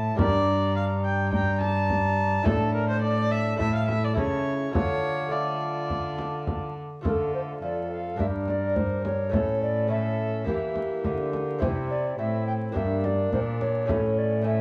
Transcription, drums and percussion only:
0, 0, Header, 1, 2, 480
1, 0, Start_track
1, 0, Key_signature, -1, "minor"
1, 0, Tempo, 570885
1, 161, Time_signature, 4, 2, 24, 8
1, 12279, End_track
2, 0, Start_track
2, 0, Title_t, "Frame drum"
2, 157, Note_on_c, 9, 64, 80
2, 241, Note_off_c, 9, 64, 0
2, 1113, Note_on_c, 9, 64, 50
2, 1197, Note_off_c, 9, 64, 0
2, 1352, Note_on_c, 9, 64, 50
2, 1436, Note_off_c, 9, 64, 0
2, 1594, Note_on_c, 9, 64, 50
2, 1678, Note_off_c, 9, 64, 0
2, 2067, Note_on_c, 9, 64, 82
2, 2151, Note_off_c, 9, 64, 0
2, 3026, Note_on_c, 9, 64, 48
2, 3110, Note_off_c, 9, 64, 0
2, 3267, Note_on_c, 9, 64, 51
2, 3351, Note_off_c, 9, 64, 0
2, 3506, Note_on_c, 9, 64, 54
2, 3590, Note_off_c, 9, 64, 0
2, 3995, Note_on_c, 9, 64, 73
2, 4079, Note_off_c, 9, 64, 0
2, 4960, Note_on_c, 9, 64, 42
2, 5044, Note_off_c, 9, 64, 0
2, 5201, Note_on_c, 9, 64, 51
2, 5285, Note_off_c, 9, 64, 0
2, 5442, Note_on_c, 9, 64, 52
2, 5526, Note_off_c, 9, 64, 0
2, 5928, Note_on_c, 9, 64, 68
2, 6012, Note_off_c, 9, 64, 0
2, 6887, Note_on_c, 9, 64, 45
2, 6971, Note_off_c, 9, 64, 0
2, 7129, Note_on_c, 9, 64, 42
2, 7213, Note_off_c, 9, 64, 0
2, 7368, Note_on_c, 9, 64, 47
2, 7452, Note_off_c, 9, 64, 0
2, 7609, Note_on_c, 9, 64, 50
2, 7693, Note_off_c, 9, 64, 0
2, 7847, Note_on_c, 9, 64, 68
2, 7931, Note_off_c, 9, 64, 0
2, 8804, Note_on_c, 9, 64, 44
2, 8888, Note_off_c, 9, 64, 0
2, 9044, Note_on_c, 9, 64, 46
2, 9128, Note_off_c, 9, 64, 0
2, 9285, Note_on_c, 9, 64, 47
2, 9369, Note_off_c, 9, 64, 0
2, 9529, Note_on_c, 9, 64, 46
2, 9613, Note_off_c, 9, 64, 0
2, 9768, Note_on_c, 9, 64, 68
2, 9852, Note_off_c, 9, 64, 0
2, 10727, Note_on_c, 9, 64, 46
2, 10811, Note_off_c, 9, 64, 0
2, 10964, Note_on_c, 9, 64, 49
2, 11049, Note_off_c, 9, 64, 0
2, 11204, Note_on_c, 9, 64, 46
2, 11288, Note_off_c, 9, 64, 0
2, 11444, Note_on_c, 9, 64, 47
2, 11528, Note_off_c, 9, 64, 0
2, 11681, Note_on_c, 9, 64, 69
2, 11765, Note_off_c, 9, 64, 0
2, 12279, End_track
0, 0, End_of_file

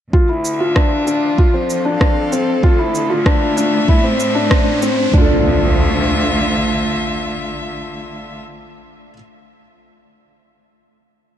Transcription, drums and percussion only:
0, 0, Header, 1, 2, 480
1, 0, Start_track
1, 0, Key_signature, -1, "minor"
1, 0, Tempo, 625000
1, 105, Time_signature, 4, 2, 24, 8
1, 8739, End_track
2, 0, Start_track
2, 0, Title_t, "Drums"
2, 102, Note_on_c, 9, 36, 83
2, 179, Note_off_c, 9, 36, 0
2, 343, Note_on_c, 9, 82, 54
2, 420, Note_off_c, 9, 82, 0
2, 582, Note_on_c, 9, 37, 83
2, 583, Note_on_c, 9, 36, 88
2, 659, Note_off_c, 9, 37, 0
2, 660, Note_off_c, 9, 36, 0
2, 824, Note_on_c, 9, 82, 58
2, 901, Note_off_c, 9, 82, 0
2, 1063, Note_on_c, 9, 36, 91
2, 1139, Note_off_c, 9, 36, 0
2, 1304, Note_on_c, 9, 82, 56
2, 1381, Note_off_c, 9, 82, 0
2, 1542, Note_on_c, 9, 36, 91
2, 1543, Note_on_c, 9, 37, 94
2, 1619, Note_off_c, 9, 36, 0
2, 1620, Note_off_c, 9, 37, 0
2, 1785, Note_on_c, 9, 82, 57
2, 1862, Note_off_c, 9, 82, 0
2, 2022, Note_on_c, 9, 36, 101
2, 2099, Note_off_c, 9, 36, 0
2, 2264, Note_on_c, 9, 82, 57
2, 2341, Note_off_c, 9, 82, 0
2, 2502, Note_on_c, 9, 36, 110
2, 2504, Note_on_c, 9, 37, 94
2, 2579, Note_off_c, 9, 36, 0
2, 2580, Note_off_c, 9, 37, 0
2, 2745, Note_on_c, 9, 82, 62
2, 2822, Note_off_c, 9, 82, 0
2, 2982, Note_on_c, 9, 36, 100
2, 3059, Note_off_c, 9, 36, 0
2, 3223, Note_on_c, 9, 82, 65
2, 3300, Note_off_c, 9, 82, 0
2, 3463, Note_on_c, 9, 36, 100
2, 3463, Note_on_c, 9, 37, 100
2, 3540, Note_off_c, 9, 36, 0
2, 3540, Note_off_c, 9, 37, 0
2, 3703, Note_on_c, 9, 82, 65
2, 3780, Note_off_c, 9, 82, 0
2, 3944, Note_on_c, 9, 36, 109
2, 4021, Note_off_c, 9, 36, 0
2, 8739, End_track
0, 0, End_of_file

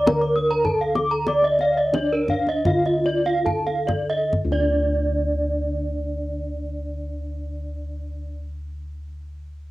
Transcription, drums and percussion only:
0, 0, Header, 1, 2, 480
1, 0, Start_track
1, 0, Tempo, 580271
1, 536, Tempo, 646552
1, 999, Time_signature, 4, 2, 24, 8
1, 1496, Tempo, 724638
1, 1976, Tempo, 789474
1, 2456, Tempo, 865801
1, 2936, Tempo, 909091
1, 5777, End_track
2, 0, Start_track
2, 0, Title_t, "Kendang"
2, 61, Note_on_c, 9, 63, 77
2, 61, Note_on_c, 9, 64, 92
2, 143, Note_off_c, 9, 63, 0
2, 143, Note_off_c, 9, 64, 0
2, 178, Note_on_c, 9, 62, 25
2, 261, Note_off_c, 9, 62, 0
2, 298, Note_on_c, 9, 62, 20
2, 380, Note_off_c, 9, 62, 0
2, 536, Note_on_c, 9, 64, 65
2, 611, Note_off_c, 9, 64, 0
2, 763, Note_on_c, 9, 62, 27
2, 763, Note_on_c, 9, 63, 65
2, 837, Note_off_c, 9, 62, 0
2, 837, Note_off_c, 9, 63, 0
2, 995, Note_on_c, 9, 63, 59
2, 1069, Note_off_c, 9, 63, 0
2, 1110, Note_on_c, 9, 62, 25
2, 1184, Note_off_c, 9, 62, 0
2, 1234, Note_on_c, 9, 62, 27
2, 1308, Note_off_c, 9, 62, 0
2, 1492, Note_on_c, 9, 62, 27
2, 1492, Note_on_c, 9, 63, 75
2, 1559, Note_off_c, 9, 62, 0
2, 1559, Note_off_c, 9, 63, 0
2, 1722, Note_on_c, 9, 62, 28
2, 1722, Note_on_c, 9, 64, 61
2, 1788, Note_off_c, 9, 62, 0
2, 1788, Note_off_c, 9, 64, 0
2, 1845, Note_on_c, 9, 62, 30
2, 1911, Note_off_c, 9, 62, 0
2, 1967, Note_on_c, 9, 64, 80
2, 2029, Note_off_c, 9, 64, 0
2, 2091, Note_on_c, 9, 62, 26
2, 2152, Note_off_c, 9, 62, 0
2, 2205, Note_on_c, 9, 62, 19
2, 2266, Note_off_c, 9, 62, 0
2, 2334, Note_on_c, 9, 62, 24
2, 2394, Note_off_c, 9, 62, 0
2, 2460, Note_on_c, 9, 64, 64
2, 2515, Note_off_c, 9, 64, 0
2, 2574, Note_on_c, 9, 62, 25
2, 2630, Note_off_c, 9, 62, 0
2, 2694, Note_on_c, 9, 62, 26
2, 2694, Note_on_c, 9, 63, 62
2, 2694, Note_on_c, 9, 64, 61
2, 2749, Note_off_c, 9, 62, 0
2, 2749, Note_off_c, 9, 63, 0
2, 2749, Note_off_c, 9, 64, 0
2, 2939, Note_on_c, 9, 64, 71
2, 2992, Note_off_c, 9, 64, 0
2, 5777, End_track
0, 0, End_of_file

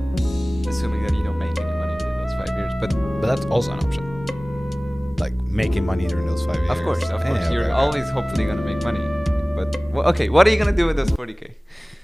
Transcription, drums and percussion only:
0, 0, Header, 1, 2, 480
1, 0, Start_track
1, 0, Tempo, 909091
1, 91, Time_signature, 6, 3, 24, 8
1, 5891, End_track
2, 0, Start_track
2, 0, Title_t, "Drums"
2, 92, Note_on_c, 9, 42, 71
2, 93, Note_on_c, 9, 36, 98
2, 93, Note_on_c, 9, 49, 82
2, 145, Note_off_c, 9, 42, 0
2, 145, Note_off_c, 9, 49, 0
2, 146, Note_off_c, 9, 36, 0
2, 336, Note_on_c, 9, 42, 45
2, 389, Note_off_c, 9, 42, 0
2, 573, Note_on_c, 9, 42, 39
2, 574, Note_on_c, 9, 36, 80
2, 626, Note_off_c, 9, 36, 0
2, 626, Note_off_c, 9, 42, 0
2, 822, Note_on_c, 9, 42, 62
2, 829, Note_on_c, 9, 37, 101
2, 875, Note_off_c, 9, 42, 0
2, 882, Note_off_c, 9, 37, 0
2, 1054, Note_on_c, 9, 42, 48
2, 1107, Note_off_c, 9, 42, 0
2, 1304, Note_on_c, 9, 42, 53
2, 1356, Note_off_c, 9, 42, 0
2, 1533, Note_on_c, 9, 36, 96
2, 1534, Note_on_c, 9, 42, 70
2, 1586, Note_off_c, 9, 36, 0
2, 1587, Note_off_c, 9, 42, 0
2, 1778, Note_on_c, 9, 42, 46
2, 1831, Note_off_c, 9, 42, 0
2, 2012, Note_on_c, 9, 42, 41
2, 2013, Note_on_c, 9, 36, 81
2, 2065, Note_off_c, 9, 36, 0
2, 2065, Note_off_c, 9, 42, 0
2, 2257, Note_on_c, 9, 42, 61
2, 2264, Note_on_c, 9, 37, 97
2, 2309, Note_off_c, 9, 42, 0
2, 2317, Note_off_c, 9, 37, 0
2, 2491, Note_on_c, 9, 42, 47
2, 2544, Note_off_c, 9, 42, 0
2, 2735, Note_on_c, 9, 36, 84
2, 2740, Note_on_c, 9, 42, 55
2, 2788, Note_off_c, 9, 36, 0
2, 2793, Note_off_c, 9, 42, 0
2, 2972, Note_on_c, 9, 36, 98
2, 2972, Note_on_c, 9, 42, 74
2, 3025, Note_off_c, 9, 36, 0
2, 3025, Note_off_c, 9, 42, 0
2, 3217, Note_on_c, 9, 42, 48
2, 3269, Note_off_c, 9, 42, 0
2, 3453, Note_on_c, 9, 36, 85
2, 3455, Note_on_c, 9, 42, 44
2, 3506, Note_off_c, 9, 36, 0
2, 3507, Note_off_c, 9, 42, 0
2, 3701, Note_on_c, 9, 42, 62
2, 3708, Note_on_c, 9, 37, 99
2, 3754, Note_off_c, 9, 42, 0
2, 3761, Note_off_c, 9, 37, 0
2, 3933, Note_on_c, 9, 42, 48
2, 3985, Note_off_c, 9, 42, 0
2, 4183, Note_on_c, 9, 42, 57
2, 4235, Note_off_c, 9, 42, 0
2, 4411, Note_on_c, 9, 42, 80
2, 4412, Note_on_c, 9, 36, 101
2, 4464, Note_off_c, 9, 42, 0
2, 4465, Note_off_c, 9, 36, 0
2, 4653, Note_on_c, 9, 42, 46
2, 4705, Note_off_c, 9, 42, 0
2, 4888, Note_on_c, 9, 42, 47
2, 4891, Note_on_c, 9, 36, 83
2, 4941, Note_off_c, 9, 42, 0
2, 4944, Note_off_c, 9, 36, 0
2, 5137, Note_on_c, 9, 42, 63
2, 5144, Note_on_c, 9, 37, 104
2, 5189, Note_off_c, 9, 42, 0
2, 5197, Note_off_c, 9, 37, 0
2, 5369, Note_on_c, 9, 42, 51
2, 5422, Note_off_c, 9, 42, 0
2, 5614, Note_on_c, 9, 36, 85
2, 5620, Note_on_c, 9, 42, 56
2, 5667, Note_off_c, 9, 36, 0
2, 5672, Note_off_c, 9, 42, 0
2, 5850, Note_on_c, 9, 42, 84
2, 5851, Note_on_c, 9, 36, 115
2, 5891, Note_off_c, 9, 36, 0
2, 5891, Note_off_c, 9, 42, 0
2, 5891, End_track
0, 0, End_of_file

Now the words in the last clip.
assuming that you don't make any money within those five years. But But that's also an option. Like making money during those five years. of course, of Yeah, course, okay, you're okay. always hopefully gonna make money. But well, okay, what are you gonna do with those forty k?